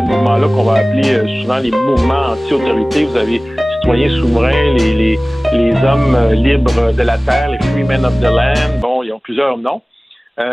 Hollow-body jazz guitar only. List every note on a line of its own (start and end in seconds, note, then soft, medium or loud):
0.08 3.84 G#3 soft
0.08 2.58 C4 soft
0.08 2.00 G4 soft
0.08 2.02 A#4 soft
0.08 1.71 C5 medium
0.13 0.75 F5 medium
0.76 1.64 D#5 medium
1.73 2.01 C5 medium
2.01 2.60 G4 soft
2.01 2.61 A#4 medium
2.59 3.84 C4 soft
2.59 3.85 G4 soft
2.59 3.58 A#4 soft
3.58 3.87 D#5 medium
3.85 5.69 E3 soft
3.85 5.73 B3 soft
4.53 4.58 A#4 medium
4.53 5.41 B4 medium
5.45 5.72 D#5 medium
5.71 7.59 E3 soft
5.75 7.61 A#3 soft
5.75 7.57 A#4 medium
5.75 7.27 E5 medium
5.81 7.64 D4 medium
7.33 7.60 F#5 medium
7.59 8.82 G#3 soft
7.59 8.82 C#4 soft
7.64 8.82 D#4 medium
8.24 8.82 D#5 medium